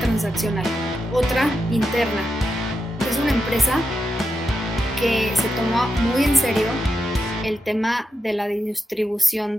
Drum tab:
CC |x---x---x---x---|x---x---x---x---|x---x---x---x---|x---------------|
SD |----o----o--o---|----o----o--o---|----o----o--o---|----------------|
BD |o-------o-------|o-----o-o-----o-|o-------o-o---o-|o---------------|